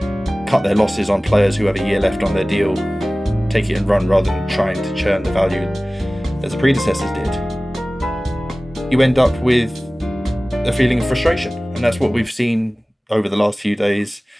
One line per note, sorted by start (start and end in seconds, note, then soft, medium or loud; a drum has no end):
0.00 0.22 A#1 medium
0.00 0.72 G3 medium
0.00 0.72 C#4 medium
0.00 0.73 F4 medium
0.00 0.23 C#5 medium
0.00 kick medium
0.00 closed hi-hat soft
0.26 1.22 D#2 medium
0.26 1.24 D#3 medium
0.26 0.51 G5 medium
0.26 kick medium
0.26 closed hi-hat soft
0.51 0.76 F#5 medium
0.51 cross-stick medium
0.51 closed hi-hat soft
0.76 1.08 G3 medium
0.76 1.08 C#4 medium
0.76 1.08 F4 medium
0.76 1.24 G5 medium
0.76 closed hi-hat soft
1.01 closed hi-hat soft
1.26 2.22 G#1 medium
1.26 2.23 G#2 soft
1.26 1.97 G3 medium
1.26 1.97 C4 medium
1.26 1.97 D#4 medium
1.26 kick medium
1.26 cross-stick soft
1.26 closed hi-hat soft
1.51 closed hi-hat soft
1.76 2.02 G4 medium
1.76 2.02 C5 medium
1.76 2.02 D#5 medium
1.76 2.01 G5 medium
1.76 closed hi-hat soft
2.01 2.47 G3 medium
2.01 2.47 C4 medium
2.01 2.47 D#4 medium
2.01 2.26 F4 medium
2.01 2.26 F5 medium
2.01 kick medium
2.01 closed hi-hat soft
2.26 3.22 D#2 medium
2.26 3.24 D#3 medium
2.26 2.73 D#4 medium
2.26 2.73 G#4 soft
2.26 2.73 C5 medium
2.26 2.73 D#5 medium
2.26 kick medium
2.26 cross-stick medium
2.26 closed hi-hat soft
2.51 2.97 G3 medium
2.51 2.97 C4 medium
2.51 2.97 D#4 medium
2.51 closed hi-hat soft
2.76 3.01 F4 medium
2.76 3.01 F5 medium
2.76 closed hi-hat soft
3.01 3.97 G3 medium
3.01 3.97 C4 medium
3.01 3.97 D#4 medium
3.01 3.48 G4 medium
3.01 3.48 C5 medium
3.01 3.48 D#5 medium
3.01 3.48 G5 medium
3.01 cross-stick medium
3.01 closed hi-hat soft
3.25 4.21 A1 medium
3.25 4.23 A2 medium
3.25 kick medium
3.25 closed hi-hat soft
3.50 closed hi-hat soft
3.75 cross-stick medium
3.75 closed hi-hat soft
4.00 4.71 F#3 medium
4.00 4.71 C4 medium
4.00 closed hi-hat soft
4.25 5.21 D2 medium
4.25 5.23 D3 medium
4.25 4.51 A4 medium
4.25 4.51 D#5 medium
4.25 4.51 A5 medium
4.25 kick medium
4.25 closed hi-hat soft
4.29 4.51 F#5 medium
4.50 4.76 F#4 medium
4.50 4.76 D5 medium
4.50 4.76 D#5 medium
4.50 4.76 F#5 medium
4.50 cross-stick medium
4.50 closed hi-hat soft
4.75 5.21 F#3 soft
4.75 5.22 C4 soft
4.75 5.22 D#4 medium
4.75 5.23 D#4 medium
4.75 5.23 A4 medium
4.75 5.23 C5 medium
4.75 5.23 D#5 medium
4.75 closed hi-hat soft
5.00 kick medium
5.00 closed hi-hat soft
5.25 6.21 G1 medium
5.25 6.23 G2 medium
5.25 5.75 F3 medium
5.25 5.75 A#3 soft
5.25 5.76 D4 medium
5.25 5.51 F4 soft
5.25 5.51 A#4 medium
5.25 5.51 D5 soft
5.25 5.51 F5 medium
5.25 kick medium
5.25 cross-stick soft
5.25 closed hi-hat soft
5.50 5.98 G4 medium
5.50 5.98 A#4 medium
5.50 5.98 D5 medium
5.50 5.98 G5 medium
5.50 closed hi-hat soft
5.75 closed hi-hat soft
6.00 6.46 F3 medium
6.00 6.46 A#3 medium
6.00 6.47 D4 medium
6.00 kick medium
6.00 closed hi-hat soft
6.24 7.21 D2 medium
6.24 7.23 D3 medium
6.24 kick medium
6.24 cross-stick medium
6.24 closed hi-hat soft
6.50 6.96 F3 medium
6.50 6.96 A#3 medium
6.50 6.97 D4 medium
6.50 closed hi-hat soft
6.75 7.01 C5 medium
6.75 7.00 C6 medium
6.75 closed hi-hat soft
6.99 7.96 G#3 medium
6.99 7.96 D#4 medium
6.99 7.25 A#4 medium
6.99 7.25 F5 medium
6.99 7.25 G5 medium
6.99 7.25 A#5 medium
6.99 cross-stick medium
6.99 closed hi-hat soft
7.25 8.21 F1 medium
7.25 8.23 F3 medium
7.25 7.73 G#4 medium
7.25 7.73 D#5 medium
7.25 7.73 F5 medium
7.25 7.73 G#5 medium
7.25 kick medium
7.25 closed hi-hat soft
7.50 closed hi-hat soft
7.75 8.01 A#4 medium
7.75 8.00 A#5 medium
7.75 cross-stick medium
7.75 closed hi-hat soft
8.00 8.71 D4 medium
8.00 8.72 G#4 medium
8.00 8.48 B4 medium
8.00 8.48 E5 medium
8.00 8.48 G#5 medium
8.00 8.48 B5 medium
8.00 kick medium
8.00 closed hi-hat soft
8.25 9.21 E1 medium
8.25 9.23 E3 medium
8.25 kick medium
8.25 closed hi-hat soft
8.50 cross-stick medium
8.50 closed hi-hat soft
8.75 9.22 A#3 soft
8.75 9.22 D4 medium
8.75 9.22 G#4 medium
8.75 closed hi-hat soft
9.00 closed hi-hat soft
9.25 10.21 D#2 medium
9.25 10.23 D#3 medium
9.25 9.96 G3 medium
9.25 9.97 D4 medium
9.25 9.97 F4 medium
9.25 kick medium
9.25 cross-stick medium
9.25 closed hi-hat soft
9.50 closed hi-hat soft
9.75 closed hi-hat soft
10.00 10.47 G3 medium
10.00 10.47 D4 medium
10.00 10.47 F4 medium
10.00 kick medium
10.00 closed hi-hat soft
10.25 11.21 A#1 medium
10.25 11.23 A#2 medium
10.25 kick medium
10.25 cross-stick medium
10.25 closed hi-hat soft
10.51 10.97 G3 medium
10.51 10.97 D4 medium
10.51 10.97 F4 medium
10.51 10.98 D5 medium
10.51 closed hi-hat soft
10.75 closed hi-hat soft
11.00 11.96 C4 medium
11.00 11.97 D#4 medium
11.00 11.97 G#4 medium
11.00 11.25 D#5 medium
11.00 cross-stick medium
11.00 closed hi-hat soft
11.26 12.21 F2 loud
11.26 12.00 F3 medium
11.26 11.73 F5 medium
11.26 kick soft
11.26 closed hi-hat soft
11.51 closed hi-hat soft
11.76 cross-stick medium
11.76 closed hi-hat soft
12.01 12.28 G#3 medium
12.01 12.28 D4 medium
12.01 closed hi-hat soft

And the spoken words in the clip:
cut their losses on players who have a year left on their deal, take it and run rather than trying to churn the value as the predecessors did. You end up with a feeling of frustration, and that's what we've seen over the last few days